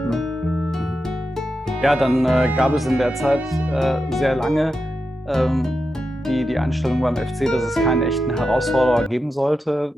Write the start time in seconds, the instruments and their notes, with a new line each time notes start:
Already playing: fretless electric bass G#1, clarinet A4
0.12 nylon-string guitar D#4
0.43 fretless electric bass E2, clarinet A4
0.74 nylon-string guitar F#4
1.04 fretless electric bass G#1, nylon-string guitar F#4
1.36 nylon-string guitar A4
1.66 fretless electric bass G#1, cello D#4, nylon-string guitar F#4
2.27 fretless electric bass D#2, nylon-string guitar B3, cello G#4
2.59 nylon-string guitar D#4
2.89 fretless electric bass G#1, nylon-string guitar C#4, cello F#4
3.20 nylon-string guitar D#4
3.51 fretless electric bass D#2
3.82 nylon-string guitar F#4
4.12 fretless electric bass G#1, nylon-string guitar F#4
4.42 nylon-string guitar A#4
4.73 fretless electric bass G#1, nylon-string guitar F#4
5.34 fretless electric bass D#2, nylon-string guitar B3
5.64 nylon-string guitar D#4
5.95 fretless electric bass G#1, nylon-string guitar C#4
6.25 nylon-string guitar D#4
6.56 fretless electric bass D#2
6.85 nylon-string guitar F#4
7.16 fretless electric bass G#1, nylon-string guitar F#4
7.46 nylon-string guitar A#4, clarinet A#4
7.53 clarinet B4
7.63 clarinet A#4
7.76 fretless electric bass G#1, nylon-string guitar E4, clarinet G#4
8.37 fretless electric bass G#1, nylon-string guitar B3, clarinet B4
8.67 nylon-string guitar D#4
8.96 fretless electric bass G#1, nylon-string guitar C#4, clarinet B4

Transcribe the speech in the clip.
Ne? Mhm. Ja, dann äh, gab es in der Zeit äh, sehr lange ähm, die, die Einstellung beim FC, dass es keinen echten Herausforderer geben sollte.